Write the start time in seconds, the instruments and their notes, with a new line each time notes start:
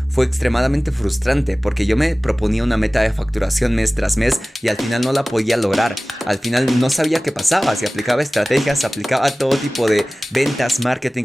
Already playing: analog synth bass C#2
0.54 analog synth bass B1
2.43 analog synth bass G#1
4.32 kick, closed hi-hat
4.44 closed hi-hat
4.55 open hi-hat
4.68 finger snap, closed hi-hat
4.79 kick, snare, closed hi-hat
4.92 closed hi-hat
5.03 open hi-hat
5.15 closed hi-hat
5.26 kick, closed hi-hat
5.39 closed hi-hat
5.50 open hi-hat
5.62 closed hi-hat
5.73 kick, snare, closed hi-hat
5.86 closed hi-hat
5.97 open hi-hat
6.10 finger snap, closed hi-hat
6.21 kick, closed hi-hat
6.33 closed hi-hat
6.44 open hi-hat
6.57 finger snap, closed hi-hat
6.68 kick, snare, closed hi-hat
6.81 closed hi-hat
6.92 open hi-hat
7.04 closed hi-hat
7.15 kick, closed hi-hat
7.28 closed hi-hat
7.39 kick, open hi-hat
7.51 closed hi-hat
7.62 kick, snare, closed hi-hat
7.75 closed hi-hat
7.86 open hi-hat
7.99 finger snap, closed hi-hat
8.10 kick, closed hi-hat
8.22 closed hi-hat
8.33 open hi-hat
8.46 finger snap, closed hi-hat
8.57 kick, snare, closed hi-hat
8.69 closed hi-hat
8.81 open hi-hat
8.93 closed hi-hat
9.04 kick, closed hi-hat
9.17 closed hi-hat
9.28 open hi-hat
9.40 closed hi-hat
9.51 kick, snare, closed hi-hat
9.64 closed hi-hat
9.75 open hi-hat
9.88 finger snap, closed hi-hat
9.99 kick, closed hi-hat
10.11 closed hi-hat
10.22 open hi-hat
10.35 finger snap, closed hi-hat
10.46 kick, snare, closed hi-hat
10.59 closed hi-hat
10.70 open hi-hat